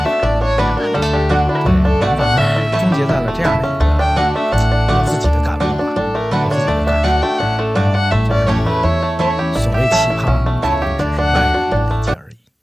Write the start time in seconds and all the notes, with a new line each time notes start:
Already playing: D4
0.05 A3 D4 F#4 E5
0.22 A1 A2 D4 D5
0.41 D4 C#5
0.58 D3 A3 D4 F#4 B4 D5 F#5
0.77 D4 F#4 A#4
0.94 D2 D3 G3 A4
1.02 A3
1.13 D4 G4
1.29 D3 A3 D4 F#4 D5 F#5
1.49 D4 E4
1.65 C#2 F#2 A3 F#4
1.85 D4 A4
2.01 B1 B2 A3 F#4 D5 F#5
2.20 D4 F#5
2.37 A1 A2 C#4 E5
2.56 E4
2.72 E3 A3 C#4 E4 C#5 A5
2.91 C#4 E4 G4
3.08 E1 B2 E4
3.28 A3
3.44 C#3 A3 E4 C#5 A5
3.64 C#4
3.80 D2 D3 A3
3.99 D4 G5
4.16 D3 A3 D4 F#4 D5 F#5
4.35 A3 D4 F#4 E5
4.52 A1 A2 D4 F#5
4.72 D4
4.88 D3 A3 D4 F#4 D5 F#5
5.07 D4 F#4
5.24 D2 D3 D4
5.60 D3 A3 D4 F#4 D5 F#5
5.78 D4 F#4
5.96 A1 A2 D4 A4
6.15 A3 A#4
6.31 D3 A3 D4 F#4 B4 D5 F#5
6.51 D4 C#5
6.67 D2 D3 A3 D5
6.86 D4 E5
7.03 D3 A3 D4 F#4 D5 F#5
7.22 A3 D4 F#4 G5
7.38 A1 C#4 D4 F#5
7.58 A3 A4
7.75 G2 A3 D4 F#4 D5 F#5
7.94 D4 F#5
8.11 A1 A2 A3 E5
8.30 C#4 D5
8.47 E3 A3 C#4 E4 G4 C#5 A5
8.66 A3 B4
8.83 E2 E4 C#5
9.03 A3
9.19 E3 A3 C#4 E4 C#5 A5
9.38 C#4 E4 G4
9.55 A1 A2 E4 D5
9.74 G4 E5
9.91 A1 E3 A3 C#4 E4 C#5 A5
10.10 E4
10.27 B1 B2 C#4
10.46 A3
10.62 C#2 C#3 A3 E4 C#5 A5
10.82 G4
10.99 D2 D3 D4 D5
11.19 D4 F#5
11.35 D3 A3 D4 F#4 D5 F#5
11.54 D4 F#4
11.71 A1 A2 D4
11.91 A3
12.07 D3 A3 D4 F#4 D5 F#5